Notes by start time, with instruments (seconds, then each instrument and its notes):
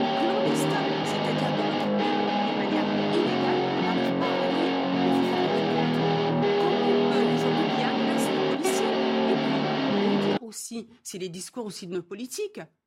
0.03 overdriven electric guitar A#3 C#4 G4
0.45 overdriven electric guitar D#3 A#3 C#4 G4
0.59 overdriven electric guitar A#3 C#4 G4
0.72 overdriven electric guitar D#3 A#3 C#4 G4
0.87 overdriven electric guitar A#3 C#4 G4
1.02 overdriven electric guitar G#2 D#3 G#3 B3 D#4 G#4
1.28 overdriven electric guitar G#3 B3 D#4 G#4
1.56 overdriven electric guitar G#2 D#3 G#3 B3 D#4 G#4
1.70 overdriven electric guitar G#3 B3 D#4 G#4
1.84 muted overdriven electric guitar stroke
1.99 overdriven electric guitar G#3 B3 D#4 G#4
2.27 overdriven electric guitar G#3 B3 D#4 G#4
2.69 overdriven electric guitar G#2 D#3 G#3 B3 D#4 G#4
2.83 overdriven electric guitar G#3 B3 D#4 G#4
2.97 overdriven electric guitar G#3 B3 D#4 G#4
3.12 overdriven electric guitar G#3 B3 D#4 G#4
3.25 overdriven electric guitar F#2 C#3 F#3 A#3 C#4 F#4
3.53 overdriven electric guitar F#3 A#3 C#4 F#4
3.79 overdriven electric guitar F#2 C#3 F#3 A#3 C#4 F#4
3.94 overdriven electric guitar F#3 A#3 C#4 F#4
4.09 muted overdriven electric guitar stroke
4.22 overdriven electric guitar F#3 A#3 C#4 F#4
4.50 overdriven electric guitar F#3 A#3 C#4 F#4
4.93 overdriven electric guitar F#2 C#3 F#3 A#3 C#4 F#4
5.06 overdriven electric guitar F#3 A#3 C#4 F#4
5.19 overdriven electric guitar F#3 A#3 C#4 F#4
5.32 overdriven electric guitar F#3 A#3 C#4 F#4
5.46 overdriven electric guitar E2 B2 E3 G#3 B3 G#4
5.72 overdriven electric guitar E3 G#3 B3 G#4
5.99 overdriven electric guitar E2 B2 E3 G#3 B3 G#4
6.15 overdriven electric guitar E3 G#3 B3 G#4
6.29 muted overdriven electric guitar stroke
6.43 overdriven electric guitar E3 G#3 B3 G#4
6.70 overdriven electric guitar E3 G#3 B3 G#4
7.11 overdriven electric guitar E2 B2 E3 G#3 B3 G#4
7.24 overdriven electric guitar E3 G#3 B3 G#4
7.39 overdriven electric guitar E3 G#3 B3 G#4
7.51 overdriven electric guitar G#3 B3 G#4
7.55 overdriven electric guitar E3
7.66 overdriven electric guitar D#3 A#3 C#4 G4
7.94 overdriven electric guitar D#3 A#3 C#4 G4
8.24 overdriven electric guitar D#3 A#3 C#4 G4
8.38 overdriven electric guitar A#3 C#4 G4
8.53 muted overdriven electric guitar stroke
8.65 overdriven electric guitar C#4 G4
8.69 overdriven electric guitar A#3
8.93 overdriven electric guitar C#4 G4
8.97 overdriven electric guitar A#3
9.34 overdriven electric guitar D#3 A#3 C#4 G4
9.47 overdriven electric guitar A#3 C#4 G4
9.61 overdriven electric guitar D#3 A#3 C#4
9.65 overdriven electric guitar G4
9.75 overdriven electric guitar A#3 C#4 G4
9.88 overdriven electric guitar G#2 D#3 G#3 B3 D#4 G#4
10.18 overdriven electric guitar G#3 B3 D#4 G#4